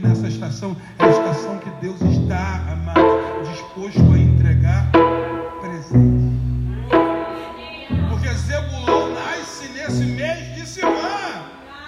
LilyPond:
<<
  \new Staff \with { instrumentName = "Violin section" } { \time 4/4 \key e \phrygian \tempo 4 = 61 r4 c''4 r4 c''4 | r4 b'4 r4 b'4 | r4 b'4 r4 b'4 | }
  \new Staff \with { instrumentName = "Violin section" } { \time 4/4 \key e \phrygian r4 a'4 r4 a'4 | r4 gis'4 r4 gis'4 | r4 gis'4 r4 gis'4 | }
  \new Staff \with { instrumentName = "Viola section" } { \time 4/4 \key e \phrygian r4 e'4 r4 e'4 | r4 e'4 r4 e'4 | r4 e'4 r4 e'4 | }
  \new Staff \with { instrumentName = "Cello section" } { \clef bass \time 4/4 \key e \phrygian a,4 r4 e,4 r4 | e,4 r4 b,4 r4 | e,4 r4 b,4 r4 | }
  \new Staff \with { instrumentName = "Double bass section" } { \clef bass \time 4/4 \key e \phrygian a,,4 r4 e,,4 r4 | e,,4 r4 b,,4 r4 | e,,4 r4 b,,4 r4 | }
>>